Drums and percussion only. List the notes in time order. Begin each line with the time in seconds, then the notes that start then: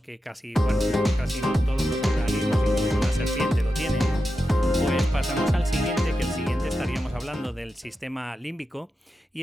0.56 kick, closed hi-hat, tambourine, high conga
0.69 open hi-hat, tambourine
0.80 open hi-hat, tambourine
0.94 closed hi-hat, tambourine, high conga
1.05 kick, snare, closed hi-hat, tambourine
1.18 tambourine
1.29 open hi-hat, tambourine
1.37 closed hi-hat
1.42 closed hi-hat, tambourine, high conga, low conga
1.54 kick, closed hi-hat, tambourine
1.67 tambourine
1.78 open hi-hat, tambourine, high conga
1.92 closed hi-hat, tambourine
2.03 kick, snare, closed hi-hat, tambourine
2.17 tambourine, high conga
2.28 open hi-hat, tambourine
2.41 closed hi-hat, tambourine
2.52 kick, closed hi-hat, tambourine, high conga
2.66 open hi-hat, tambourine
2.77 open hi-hat, tambourine
2.91 kick, snare, closed hi-hat, tambourine, high conga
3.01 kick, snare, closed hi-hat, tambourine
3.03 tambourine
3.15 tambourine
3.26 open hi-hat, tambourine
3.33 closed hi-hat
3.40 closed hi-hat, tambourine, high conga, low conga
3.51 kick, closed hi-hat, tambourine
3.64 tambourine
3.75 open hi-hat, tambourine, high conga
3.89 closed hi-hat, tambourine
4.00 kick, snare, closed hi-hat, tambourine
4.14 tambourine, high conga
4.25 open hi-hat, tambourine
4.38 closed hi-hat, tambourine
4.50 kick, closed hi-hat, tambourine, high conga
4.63 open hi-hat, tambourine
4.74 open hi-hat, tambourine
4.87 closed hi-hat, tambourine, high conga
4.99 kick, snare, closed hi-hat, tambourine
5.12 tambourine
5.23 open hi-hat, tambourine
5.30 closed hi-hat
5.36 closed hi-hat, tambourine, high conga, low conga
5.48 kick, closed hi-hat, tambourine
5.61 tambourine
5.73 open hi-hat, tambourine, high conga
5.86 closed hi-hat, tambourine
5.97 kick, snare, closed hi-hat, tambourine
6.11 tambourine, high conga
6.22 open hi-hat, tambourine
6.35 closed hi-hat, tambourine
6.46 kick, closed hi-hat, tambourine, high conga
6.60 open hi-hat, tambourine
6.71 open hi-hat, tambourine
6.84 kick, snare, closed hi-hat, tambourine, high conga
6.95 kick, snare, closed hi-hat, tambourine
7.08 tambourine
7.20 open hi-hat, tambourine
7.27 closed hi-hat
7.33 closed hi-hat, tambourine, high conga, low conga
7.45 kick, closed hi-hat, tambourine
7.59 tambourine
7.69 open hi-hat, tambourine, high conga
7.83 closed hi-hat, tambourine
7.94 kick, snare, closed hi-hat, tambourine
8.07 tambourine, high conga
8.18 open hi-hat, tambourine
8.32 closed hi-hat, tambourine